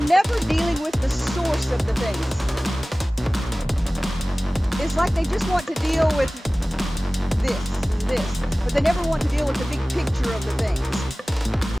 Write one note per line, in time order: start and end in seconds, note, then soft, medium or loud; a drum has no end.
0.07 open hi-hat medium
0.07 ride medium
0.16 cross-stick medium
0.24 kick medium
0.24 snare medium
0.24 closed hi-hat loud
0.24 ride medium
0.29 snare medium
0.29 ride medium
0.33 snare medium
0.33 ride medium
0.37 snare medium
0.37 ride medium
0.42 0.75 A1 medium
0.42 closed hi-hat medium
0.42 ride medium
0.50 kick loud
0.59 snare loud
0.59 closed hi-hat medium
0.59 ride medium
0.68 cross-stick soft
0.76 closed hi-hat medium
0.76 ride medium
0.85 closed hi-hat soft
0.93 1.44 B1 loud
0.93 kick loud
0.93 closed hi-hat loud
0.93 ride medium
1.02 snare soft
1.02 closed hi-hat soft
1.11 closed hi-hat medium
1.11 ride medium
1.19 closed hi-hat soft
1.28 snare loud
1.28 closed hi-hat medium
1.28 ride medium
1.37 snare soft
1.45 2.82 C2 loud
1.45 snare loud
1.45 closed hi-hat medium
1.45 ride medium
1.54 snare loud
1.54 ride medium
1.62 closed hi-hat medium
1.62 ride medium
1.80 kick loud
1.80 closed hi-hat medium
1.80 ride medium
1.88 ride soft
1.97 snare loud
1.97 closed hi-hat medium
1.97 ride medium
2.14 snare loud
2.14 closed hi-hat medium
2.14 ride medium
2.23 snare loud
2.23 closed hi-hat soft
2.23 ride medium
2.31 kick loud
2.31 snare loud
2.31 closed hi-hat loud
2.31 ride medium
2.40 snare loud
2.40 snare soft
2.40 closed hi-hat soft
2.40 ride medium
2.49 snare loud
2.49 closed hi-hat medium
2.49 ride medium
2.57 cross-stick soft
2.57 snare loud
2.57 closed hi-hat soft
2.57 ride medium
2.66 snare loud
2.66 closed hi-hat loud
2.66 ride medium
2.74 snare soft
2.83 snare loud
2.83 open hi-hat medium
2.83 ride medium
2.92 kick medium
2.92 cross-stick medium
2.92 snare loud
2.92 ride medium
3.00 kick medium
3.00 snare loud
3.00 closed hi-hat loud
3.00 ride medium
3.18 3.68 B1 medium
3.18 closed hi-hat medium
3.18 ride medium
3.26 kick loud
3.35 snare loud
3.35 closed hi-hat medium
3.35 ride medium
3.43 cross-stick soft
3.52 snare loud
3.52 closed hi-hat medium
3.52 ride medium
3.61 closed hi-hat soft
3.69 4.20 E1 loud
3.69 kick loud
3.69 closed hi-hat loud
3.69 ride medium
3.78 snare soft
3.78 closed hi-hat soft
3.86 closed hi-hat medium
3.86 ride medium
3.95 closed hi-hat soft
4.04 snare loud
4.04 closed hi-hat loud
4.04 ride medium
4.12 snare soft
4.21 5.58 F#1 loud
4.21 closed hi-hat medium
4.21 ride medium
4.38 closed hi-hat loud
4.38 ride medium
4.55 kick loud
4.55 closed hi-hat medium
4.55 ride medium
4.64 ride soft
4.73 snare loud
4.73 closed hi-hat medium
4.73 ride loud
4.90 closed hi-hat medium
4.90 ride medium
4.99 closed hi-hat soft
5.07 kick loud
5.07 closed hi-hat loud
5.07 ride medium
5.16 closed hi-hat soft
5.24 closed hi-hat medium
5.24 ride medium
5.33 cross-stick soft
5.33 closed hi-hat soft
5.42 snare loud
5.42 closed hi-hat loud
5.42 ride medium
5.50 snare medium
5.59 open hi-hat medium
5.59 ride medium
5.68 cross-stick medium
5.76 kick medium
5.76 snare medium
5.76 closed hi-hat loud
5.76 ride medium
5.80 snare medium
5.80 ride medium
5.85 snare medium
5.85 ride medium
5.89 snare medium
5.89 ride medium
5.93 6.26 D2 medium
5.93 closed hi-hat medium
5.93 ride medium
6.02 kick loud
6.11 snare loud
6.11 closed hi-hat medium
6.11 ride medium
6.19 cross-stick medium
6.28 closed hi-hat medium
6.28 ride medium
6.37 closed hi-hat soft
6.45 6.95 E1 loud
6.45 kick loud
6.45 closed hi-hat medium
6.45 ride medium
6.54 snare soft
6.54 closed hi-hat soft
6.62 closed hi-hat medium
6.62 ride medium
6.71 closed hi-hat soft
6.80 snare loud
6.80 closed hi-hat medium
6.80 ride medium
6.88 snare soft
6.97 8.33 F#1 loud
6.97 closed hi-hat medium
6.97 ride medium
7.14 closed hi-hat medium
7.14 ride medium
7.31 kick loud
7.31 closed hi-hat medium
7.31 ride medium
7.40 ride soft
7.49 snare loud
7.49 closed hi-hat medium
7.49 ride medium
7.66 closed hi-hat medium
7.66 ride medium
7.74 closed hi-hat soft
7.83 kick loud
7.83 closed hi-hat loud
7.83 ride medium
7.92 closed hi-hat soft
8.00 closed hi-hat medium
8.00 ride medium
8.09 cross-stick soft
8.09 closed hi-hat soft
8.18 snare loud
8.18 closed hi-hat medium
8.18 ride medium
8.26 snare medium
8.35 8.85 E1 loud
8.35 open hi-hat medium
8.35 ride medium
8.43 cross-stick medium
8.52 kick medium
8.52 closed hi-hat medium
8.52 ride medium
8.69 closed hi-hat medium
8.69 ride medium
8.78 kick loud
8.86 9.20 E1 loud
8.86 snare loud
8.86 closed hi-hat medium
8.86 ride medium
8.95 cross-stick soft
9.04 closed hi-hat medium
9.04 ride medium
9.12 closed hi-hat soft
9.21 9.71 B1 loud
9.21 kick loud
9.21 closed hi-hat medium
9.21 ride medium
9.30 snare soft
9.30 closed hi-hat soft
9.38 closed hi-hat medium
9.38 ride medium
9.47 closed hi-hat soft
9.55 snare loud
9.55 closed hi-hat medium
9.55 ride medium
9.64 snare soft
9.73 11.09 C2 loud
9.73 closed hi-hat medium
9.73 ride medium
9.90 closed hi-hat medium
9.90 ride loud
10.07 kick loud
10.07 closed hi-hat medium
10.07 ride medium
10.16 ride soft
10.24 snare loud
10.24 closed hi-hat medium
10.24 ride loud
10.42 closed hi-hat medium
10.42 ride medium
10.50 closed hi-hat soft
10.59 kick loud
10.59 closed hi-hat loud
10.59 ride medium
10.68 closed hi-hat soft
10.76 closed hi-hat medium
10.76 ride medium
10.85 cross-stick soft
10.85 closed hi-hat soft
10.93 snare loud
10.93 closed hi-hat medium
10.93 ride medium
11.02 snare medium
11.11 open hi-hat medium
11.11 ride medium
11.19 cross-stick medium
11.28 kick medium
11.28 snare loud
11.28 closed hi-hat loud
11.28 ride medium
11.32 snare loud
11.32 ride medium
11.36 snare medium
11.36 ride medium
11.41 snare medium
11.41 ride medium
11.45 11.78 A1 loud
11.45 closed hi-hat medium
11.45 ride medium
11.54 kick loud
11.62 snare loud
11.62 closed hi-hat medium
11.62 ride medium
11.71 cross-stick soft